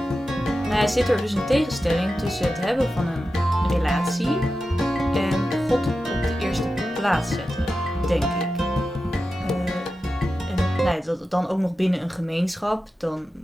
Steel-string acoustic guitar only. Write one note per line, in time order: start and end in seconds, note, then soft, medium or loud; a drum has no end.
0.00 0.11 A#3 medium
0.00 0.11 C#4 soft
0.00 0.11 F4 medium
0.11 0.46 F3 soft
0.11 0.46 A#3 soft
0.11 0.47 C#4 soft
0.11 0.47 F4 medium
0.46 1.00 C#3 medium
0.46 1.01 F#3 medium
0.46 1.00 A#3 medium
0.46 0.99 C#4 medium
0.46 0.99 F#4 medium
1.00 1.16 F#3 soft
1.00 1.17 A#3 medium
1.00 1.17 C#4 medium
1.00 1.17 F#4 medium
1.18 muted steel-string acoustic guitar stroke medium
1.36 1.52 F#3 soft
1.36 1.53 A#3 medium
1.36 1.53 C#4 soft
1.36 1.54 F#4 medium
1.53 1.89 F#3 soft
1.53 1.89 A#3 soft
1.53 1.90 C#4 soft
1.53 1.90 F#4 medium
1.89 2.43 D#3 medium
1.89 2.43 A#3 medium
1.89 2.43 D#4 medium
1.89 2.42 F#4 medium
2.43 2.62 A#3 medium
2.43 2.62 D#4 medium
2.43 2.61 F#4 medium
2.63 muted steel-string acoustic guitar stroke medium
2.80 2.98 A#3 soft
2.80 2.98 D#4 medium
2.80 2.97 F#4 medium
2.99 3.34 D#3 soft
2.99 3.34 A#3 soft
2.99 3.35 D#4 soft
2.99 3.35 F#4 medium
3.34 3.88 C3 medium
3.34 3.90 F3 medium
3.34 3.88 A3 medium
3.34 3.88 C4 medium
3.34 3.89 F4 medium
3.89 4.07 F3 soft
3.89 4.07 A3 medium
3.89 4.07 C4 soft
3.89 4.06 F4 medium
4.08 muted steel-string acoustic guitar stroke medium
4.25 4.43 F3 soft
4.25 4.43 A3 soft
4.25 4.43 C4 medium
4.25 4.42 F4 medium
4.44 4.78 F3 soft
4.44 4.79 A3 soft
4.44 4.80 C4 soft
4.44 4.80 F4 soft
4.79 5.33 F3 medium
4.79 5.35 A#3 medium
4.79 5.33 C#4 medium
4.79 5.33 F4 medium
5.34 5.51 A#3 soft
5.34 5.51 C#4 medium
5.34 5.51 F4 medium
5.52 muted steel-string acoustic guitar stroke medium
5.70 5.87 A#3 soft
5.70 5.88 C#4 medium
5.70 5.87 F4 medium
5.88 6.23 F3 soft
5.88 6.23 A#3 soft
5.88 6.23 C#4 soft
5.88 6.24 F4 medium
6.23 6.77 D#3 medium
6.23 6.77 A#3 medium
6.23 6.77 D#4 medium
6.23 6.77 F#4 medium
6.78 6.95 A#3 soft
6.78 6.96 D#4 medium
6.78 6.95 F#4 medium
6.97 muted steel-string acoustic guitar stroke medium
7.15 7.31 A#3 soft
7.15 7.32 D#4 medium
7.15 7.32 F#4 medium
7.32 7.67 D#3 soft
7.32 7.68 A#3 soft
7.32 7.68 D#4 soft
7.32 7.68 F#4 soft
7.68 8.22 C3 medium
7.68 8.22 F3 medium
7.68 8.22 A3 medium
7.68 8.22 C4 medium
7.68 8.22 F4 medium
8.23 8.39 F3 soft
8.23 8.40 A3 medium
8.23 8.40 C4 medium
8.23 8.40 F4 medium
8.40 muted steel-string acoustic guitar stroke medium
8.60 8.76 F3 medium
8.60 8.77 A3 soft
8.60 8.76 C4 medium
8.60 8.76 F4 medium
8.77 9.12 F3 soft
8.77 9.13 A3 soft
8.77 9.13 C4 soft
8.77 9.13 F4 medium
9.14 9.67 C#3 medium
9.14 9.67 F#3 medium
9.14 9.67 A#3 medium
9.14 9.67 C#4 medium
9.14 9.67 F#4 medium
9.68 9.85 F#3 soft
9.68 9.85 A#3 soft
9.68 9.85 C#4 medium
9.68 9.85 F#4 medium
9.86 muted steel-string acoustic guitar stroke medium
10.04 10.21 F#3 soft
10.04 10.22 A#3 soft
10.04 10.21 C#4 medium
10.04 10.21 F#4 medium
10.22 10.57 F#3 soft
10.22 10.57 A#3 soft
10.22 10.58 C#4 soft
10.22 10.58 F#4 soft
10.58 10.92 C#3 medium
10.58 10.92 F#3 medium
10.58 10.92 A#3 medium
10.58 10.92 C#4 medium
10.58 10.92 F#4 medium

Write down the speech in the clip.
nou ja, zit er dus een tegenstelling tussen het hebben van een relatie en God op de eerste plaats zetten, denk ik. Eh, en nou ja, dan ook nog binnen een gemeenschap, dan